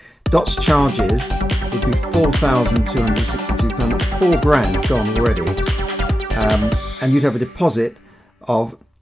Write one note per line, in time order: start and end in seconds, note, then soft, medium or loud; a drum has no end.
0.26 0.34 G3 medium
0.26 6.72 G3 medium
0.26 6.72 D4 medium
0.26 0.31 D5 loud
0.26 kick loud
0.26 closed hi-hat medium
0.36 0.40 G3 loud
0.36 0.42 G4 medium
0.36 closed hi-hat medium
0.47 0.53 G1 medium
0.47 0.55 G#3 medium
0.47 0.52 G4 medium
0.47 open hi-hat loud
0.57 0.63 G1 medium
0.57 0.63 G4 medium
0.57 closed hi-hat medium
0.68 0.73 D5 medium
0.68 kick loud
0.68 clap loud
0.68 closed hi-hat medium
0.78 0.84 G1 medium
0.78 0.84 G3 loud
0.78 0.83 G4 medium
0.78 closed hi-hat medium
0.88 0.97 G3 medium
0.88 0.94 G4 medium
0.88 open hi-hat loud
0.99 1.05 G1 medium
0.99 1.02 G3 loud
0.99 1.04 F5 medium
0.99 closed hi-hat medium
1.09 1.18 G#3 medium
1.09 1.15 G4 medium
1.09 kick loud
1.09 closed hi-hat medium
1.20 1.25 G4 medium
1.20 1.25 G4 loud
1.20 clap soft
1.20 closed hi-hat medium
1.30 1.36 G1 medium
1.30 1.36 G5 medium
1.30 open hi-hat loud
1.41 1.47 G1 medium
1.41 1.46 G3 loud
1.41 1.46 G4 medium
1.41 closed hi-hat medium
1.51 1.59 G3 medium
1.51 1.56 G4 medium
1.51 kick loud
1.51 clap loud
1.51 closed hi-hat medium
1.61 1.68 G#1 medium
1.61 1.65 G3 loud
1.61 1.67 G5 medium
1.61 closed hi-hat medium
1.72 1.80 G#3 medium
1.72 1.77 G4 medium
1.72 open hi-hat loud
1.82 1.88 G#1 medium
1.82 1.88 G4 loud
1.82 1.88 G4 medium
1.82 closed hi-hat medium
1.93 1.98 C5 loud
1.93 kick loud
1.93 closed hi-hat medium
2.03 2.09 G3 loud
2.03 2.08 D4 medium
2.03 closed hi-hat medium
2.13 2.20 G2 medium
2.13 2.22 G3 medium
2.13 2.19 D4 medium
2.13 open hi-hat loud
2.24 2.30 F1 medium
2.24 2.27 G3 loud
2.24 2.29 D4 medium
2.24 closed hi-hat medium
2.34 2.43 G#3 medium
2.34 2.40 D5 loud
2.34 kick loud
2.34 clap loud
2.34 closed hi-hat medium
2.45 2.51 F1 medium
2.45 2.50 D4 medium
2.45 2.50 G4 loud
2.45 closed hi-hat medium
2.55 2.60 D4 medium
2.55 open hi-hat loud
2.66 2.72 F1 medium
2.66 2.71 G3 loud
2.66 2.71 D5 medium
2.66 open hi-hat medium
2.76 2.84 G3 medium
2.76 2.81 D4 medium
2.76 kick loud
2.76 closed hi-hat medium
2.86 2.90 G3 loud
2.86 2.92 D4 medium
2.86 closed hi-hat soft
2.97 3.03 G1 medium
2.97 3.05 G#3 medium
2.97 3.02 F5 medium
2.97 open hi-hat loud
3.07 3.13 G1 medium
3.07 3.13 D4 medium
3.07 3.13 G4 loud
3.07 closed hi-hat medium
3.18 3.23 D4 medium
3.18 kick loud
3.18 clap loud
3.18 closed hi-hat medium
3.28 3.34 A#1 medium
3.28 3.34 G3 loud
3.28 3.33 F5 medium
3.28 closed hi-hat medium
3.38 3.47 G3 medium
3.38 3.44 D4 medium
3.38 open hi-hat loud
3.49 3.55 A#1 medium
3.49 3.52 G3 loud
3.49 3.54 D4 medium
3.49 closed hi-hat medium
3.59 3.68 G#3 medium
3.59 3.65 D5 loud
3.59 kick loud
3.59 closed hi-hat medium
3.70 3.75 G4 loud
3.70 3.75 G4 medium
3.70 closed hi-hat medium
3.80 3.86 G1 loud
3.80 3.86 G4 medium
3.80 open hi-hat loud
3.91 3.97 G1 medium
3.91 3.96 G3 loud
3.91 3.96 G4 medium
3.91 closed hi-hat soft
4.01 4.09 G3 medium
4.01 4.06 D5 loud
4.01 kick loud
4.01 clap loud
4.01 closed hi-hat medium
4.11 4.18 G1 medium
4.11 4.15 G3 loud
4.11 4.17 G4 medium
4.11 closed hi-hat medium
4.22 4.30 G#3 medium
4.22 4.27 G4 medium
4.22 open hi-hat loud
4.32 4.38 G1 medium
4.32 4.38 G4 loud
4.32 4.38 F5 medium
4.32 closed hi-hat medium
4.43 4.48 G4 medium
4.43 kick loud
4.43 closed hi-hat medium
4.53 4.59 G3 loud
4.53 4.58 G4 medium
4.53 clap soft
4.53 closed hi-hat medium
4.63 4.70 G1 medium
4.63 4.72 G3 medium
4.63 4.69 G5 medium
4.63 open hi-hat loud
4.74 4.80 G1 medium
4.74 4.77 G3 loud
4.74 4.79 G4 medium
4.74 closed hi-hat soft
4.84 4.93 G#3 medium
4.84 4.90 G4 medium
4.84 kick loud
4.84 clap loud
4.84 closed hi-hat medium
4.95 5.01 G#1 medium
4.95 5.00 G4 loud
4.95 5.00 G5 medium
4.95 closed hi-hat medium
5.05 5.11 G4 medium
5.05 open hi-hat loud
5.16 5.22 G#1 medium
5.16 5.21 G3 loud
5.16 5.21 G4 medium
5.16 closed hi-hat medium
5.26 5.34 G3 medium
5.26 5.31 D5 loud
5.26 kick loud
5.26 closed hi-hat medium
5.36 5.40 G3 loud
5.36 5.42 G4 medium
5.36 closed hi-hat soft
5.47 5.53 G2 medium
5.47 5.55 G#3 medium
5.47 5.52 G4 medium
5.47 open hi-hat loud
5.57 5.63 F1 medium
5.57 5.63 G4 loud
5.57 5.63 G4 medium
5.57 closed hi-hat medium
5.68 5.73 D5 loud
5.68 kick loud
5.68 clap loud
5.68 closed hi-hat medium
5.78 5.84 F1 medium
5.78 5.84 G3 loud
5.78 5.83 G4 medium
5.78 closed hi-hat soft
5.88 5.97 G3 medium
5.88 5.94 G4 medium
5.88 clap soft
5.88 open hi-hat loud
5.99 6.05 F1 medium
5.99 6.02 G3 loud
5.99 6.04 F5 medium
5.99 open hi-hat medium
6.09 6.18 G#3 medium
6.09 6.15 G4 medium
6.09 kick loud
6.09 closed hi-hat medium
6.20 6.25 G4 loud
6.20 6.25 G4 medium
6.20 closed hi-hat soft
6.30 6.36 G1 loud
6.30 6.36 D5 medium
6.30 open hi-hat loud
6.41 6.47 G1 medium
6.41 6.49 C4 loud
6.41 6.44 G4 loud
6.41 6.46 G4 medium
6.41 closed hi-hat medium
6.51 6.59 G3 medium
6.51 6.56 G4 medium
6.51 kick loud
6.51 clap loud
6.51 closed hi-hat medium
6.61 6.68 A#1 medium
6.61 6.67 F3 medium
6.61 6.67 D5 medium
6.61 closed hi-hat medium
6.72 6.91 G1 loud
6.72 6.91 G3 medium
6.72 6.87 D5 medium
6.72 kick loud
6.72 crash medium